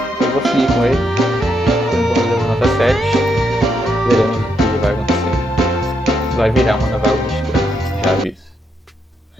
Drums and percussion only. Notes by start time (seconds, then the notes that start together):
0.20 snare
0.45 snare
0.58 snare
0.68 kick, snare, closed hi-hat
0.92 kick, closed hi-hat
1.17 finger snap, snare, closed hi-hat
1.42 kick, closed hi-hat
1.67 kick, snare, closed hi-hat
1.92 closed hi-hat
2.15 finger snap, snare, closed hi-hat
2.39 closed hi-hat
2.64 kick, snare, closed hi-hat
2.88 kick, closed hi-hat
3.13 finger snap, snare, closed hi-hat
3.37 kick, closed hi-hat
3.50 snare
3.62 kick, snare, closed hi-hat
3.86 closed hi-hat
4.10 finger snap, snare, closed hi-hat
4.33 closed hi-hat
4.59 kick, snare, closed hi-hat
4.83 kick, closed hi-hat
5.08 finger snap, snare, closed hi-hat
5.33 kick, closed hi-hat
5.58 kick, snare, closed hi-hat
5.82 closed hi-hat
6.06 finger snap, snare, closed hi-hat
6.31 closed hi-hat
6.56 kick, snare, closed hi-hat
6.80 kick, closed hi-hat
7.05 finger snap, snare, closed hi-hat
7.29 closed hi-hat
7.43 snare
7.55 kick, snare, closed hi-hat
7.80 closed hi-hat
8.04 finger snap, snare
8.18 snare